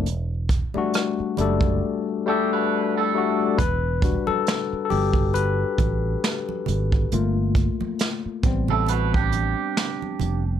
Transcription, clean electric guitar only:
X:1
M:4/4
L:1/16
Q:"Swing 16ths" 1/4=68
K:Em
V:1 name="Clean electric guitar"
z8 z2 [DG] [FB]2 [EA]3 | z16 | z6 z [EA] [FB] [DG]6 z |]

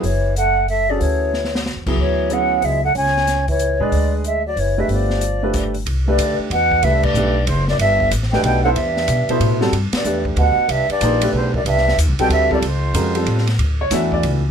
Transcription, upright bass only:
X:1
M:3/4
L:1/8
Q:"Swing" 1/4=186
K:C#phr
V:1 name="Upright bass" clef=bass
F,,,6 | D,,4- (3D,, E,, C,, | D,,4 C,,2 | C,,4- C,, A,, |
D,,4 F,,,2 | =G,,,6 | [K:Clyd] C,,2 D,, z E,,2 | C,,2 B,,,2 F,,,2 |
G,,,2 A,,,2 B,,,2 | E,,2 B,, z A,,2 | G,, z E,,2 D,, z | C,, z _B,,,2 =B,,,2 |
C,,2 (3_E,, C,, B,,, D,,2 | ^C,,2 ^E,,2 A,,2 | [K:D] D,,2 E,,2 C,,2 |]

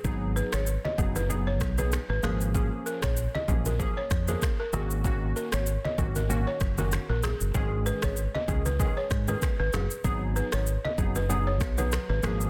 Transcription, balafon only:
X:1
M:4/4
L:1/16
Q:"Swing 16ths" 1/4=96
K:G#dor
V:1 name="Balafon"
z2 B c z d z B z c z B z B A z | z2 A c z d z A z c z A z A G z | z2 A c z d z A z c z A z A G z | z2 B c z d z B z c z B z B G z |
z2 B c z d z B z c z B z B A z |]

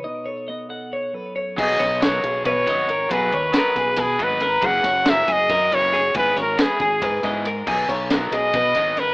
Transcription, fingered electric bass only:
X:1
M:7/8
L:1/8
Q:1/4=138
K:B
V:1 name="Fingered electric bass" clef=bass
z6 z | B,,, B,,,2 B,,, B,, G,,,2 | B,,, D,, z B,,, B,, G,,,2 | F,,, F,,,2 F,,, F,, F,,,2 |
G,,, G,,, z G,,, G,, G,,2 | B,,, B,,,2 B,,, B,, G,,,2 |]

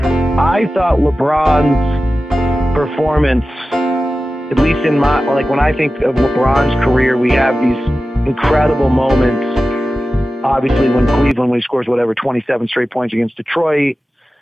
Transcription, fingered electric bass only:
X:1
M:4/4
L:1/16
Q:"Swing 16ths" 1/4=106
K:Gm
V:1 name="Fingered electric bass" clef=bass
F,,,2 F,,, z3 C,,2 z2 F,,, z G,,,2 A,,, z | F,,,2 F,,, z3 C,,2 z8 | G,,, z2 F,,, z3 B,,, z3 C,, z B,,, B,,,2- | B,,,2 z C,, z3 D,, z B,,, z B,,, A,,, z D,, z |
G,,, z2 F,,, z3 G,,, z3 B,,, z G,,, B,,,2 |]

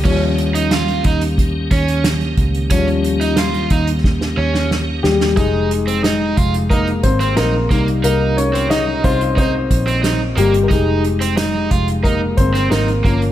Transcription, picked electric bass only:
X:1
M:4/4
L:1/8
Q:1/4=90
K:Fm
V:1 name="Picked electric bass" clef=bass
E,,3 E,,2 E,,2 D,, | E,,3 E,,2 E,,2 E,, | F,,,3 F,,,2 A,,, B,,, C,, | C,,3 C,,2 B,,,2 G,,, |
F,,,3 F,,,2 G,,, A,,, G,,, |]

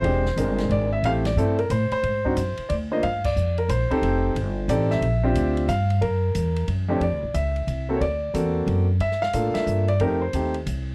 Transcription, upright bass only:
X:1
M:3/4
L:1/8
Q:"Swing" 1/4=180
K:F
V:1 name="Upright bass" clef=bass
E,,,2 G,,,2 ^G,,,2 | A,,,2 G,,2 A,, z | _A,,2 _G,, z D,,2 | G,,2 F,,2 B,,, z |
F,,,2 G,,,2 A,,,2 | B,,,2 D,,2 G,,2 | _G,,2 _F,,2 G,,2 | (3F,, D,, C,, _D,,2 C,,2 |
D,,2 E,,2 ^F,,2 | G,,2 A,, z G,,2 | F,,2 _E,,2 C,,2 |]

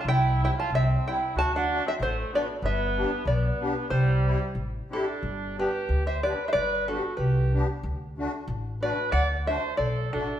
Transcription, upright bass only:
X:1
M:2/4
L:1/8
Q:"Swing" 1/4=92
K:C
V:1 name="Upright bass" clef=bass
C,,2 C,, z | D,,2 A,,, z | G,,,2 B,,, z | C,,2 A,,, z |
[K:G] G,,,2 D,,2 | G,,,2 C,,2 | D,,2 A,,,2 | D,,2 B,,, A,,, |]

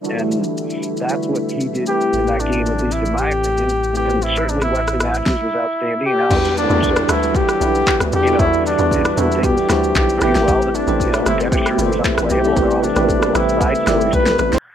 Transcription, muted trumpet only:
X:1
M:4/4
L:1/16
Q:1/4=115
K:Em
V:1 name="Muted trumpet"
z12 z2 G2- | G2 D4 E2 G6 G2 | E2 D E3 E8 G2- | G2 D4 E2 G6 G2 |
E2 D4 E2 G4 G2 G2- | G2 D4 E2 G4 z2 G2- | G2 D4 E6 B3 c |]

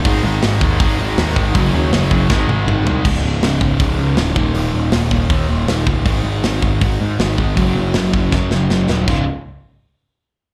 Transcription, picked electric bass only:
X:1
M:4/4
L:1/8
Q:1/4=159
K:Abmix
V:1 name="Picked electric bass" clef=bass
A,,, A,,, A,,, E,, A,,, A,,, E,, A,,, | G,,, E,, G,,, G,,, A,,, A,,, A,,, C,, | D,,, D,,, D,,, D,,, D,,, D,, =D,,, E,,, | E,,, E,,, E,,, E,,, E,, E,,, E,,, D,,, |
A,,, A,,, A,,, A,,, A,,, A,, A,,, A,,, | G,,, G,,, G,,, G,,, G,, G,,, G,,, E,,, | D,,, z6 z |]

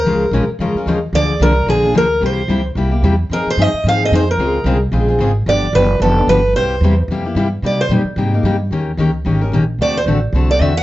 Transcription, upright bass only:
X:1
M:4/4
L:1/8
Q:"Swing" 1/4=222
K:Cphr
V:1 name="Upright bass" clef=bass
D,,2 B,,, z F,, z E,,2 | =D,,2 C,,2 B,,,2 D,,2 | C,,2 D,,2 C,,2 =E,,2 | F,, z G,, z A,,2 F,,2 |
D,,2 C,,2 B,,,2 A,,,2 | G,,,2 _G,,,2 F,,,2 =G,,,2 | C,,2 =E,,2 F,,2 G,,2 | [K:Eb] C,2 B,, z A,,2 G,,2 |
E,,2 _D,,2 A,,,2 B,,,2 | D,,2 =A,,,2 C,,2 =E,,2 |]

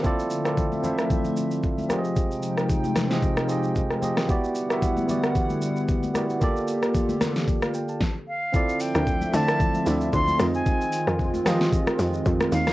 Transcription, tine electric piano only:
X:1
M:4/4
L:1/16
Q:"Swing 16ths" 1/4=113
K:F
V:1 name="Tine electric piano"
[CEFAd]2 z [CEFAd]2 z [CEFAc]6 z2 [CFG_Ad_e]2- | [CFG_Ad_e]4 z3 [CFGAe]2 z [CFGAe]3 z [CFGAe]2 | [=B,E^FGd]2 z [B,EFGe]2 z [B,EFGd]6 z2 [B,EFGd]2 | [B,FGAd]6 z3 f g a2 z3 |
[CEFAd]4- [CEFAd] z [CEFAd] [CEFAc]2 z [CEFAd]4 [C_EF_A_e]2- | [C_EF_A_e]4 z2 [CFGAe]6 z4 |]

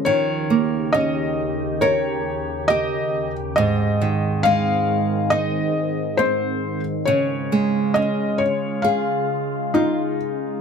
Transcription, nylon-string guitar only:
X:1
M:4/4
L:1/8
Q:1/4=68
K:Db
V:1 name="Nylon-string guitar"
E, B, D2 B2 =G2 | A,, E, A,2 E2 C2 | D, A, D2 A2 F2 |]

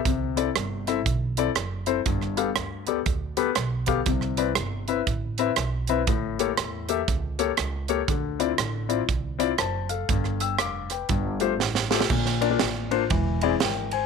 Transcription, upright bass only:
X:1
M:4/4
L:1/8
Q:"Swing" 1/4=120
K:C
V:1 name="Upright bass" clef=bass
C,,2 G,,,2 B,,,2 ^F,,,2 | G,,,2 D,,2 D,,2 B,,,2 | C,,2 G,,,2 A,,,2 B,,,2 | A,,,2 E,,2 ^C,,2 C,,2 |
D,,2 A,,,2 C,,2 ^F,,,2 | G,,,2 F,,,2 G,,,2 A,,,2 | _B,,,2 A,,,2 E,,,2 ^G,,,2 |]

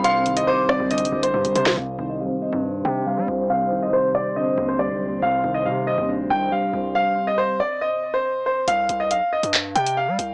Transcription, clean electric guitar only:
X:1
M:4/4
L:1/8
Q:1/4=139
K:Cm
V:1 name="Clean electric guitar" clef=bass
[C,G,D] E, G, C D,2 G,2 | C, E, G, C D2 G,2 | C, E, G, C D,2 G,2 | C, E, G, C D2 G,2- |
G,3 z4 z | z8 |]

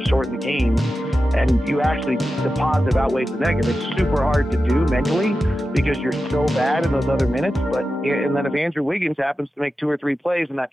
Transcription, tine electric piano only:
X:1
M:4/4
L:1/16
Q:1/4=84
K:Cdor
V:1 name="Tine electric piano"
[G,CDEB]3 [G,CDEB]3 [G,CDEB]4 [G,CDEB]3 [G,CDEB]3 | [G,B,DFA]3 [G,B,DFA]3 [G,B,DFA]4 [G,B,DFA]3 [G,B,DFA]3 | [G,CDEB]3 [G,CDEB]3 [G,CDEB]4 [G,CDEB]3 [G,CDEB]3 |]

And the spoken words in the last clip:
shorten the game. And you actually the positive outweighs the negative. It's super hard to do mentally because you're so bad in those other minutes. But and then if Andrew Wiggins happens to make two or three plays in that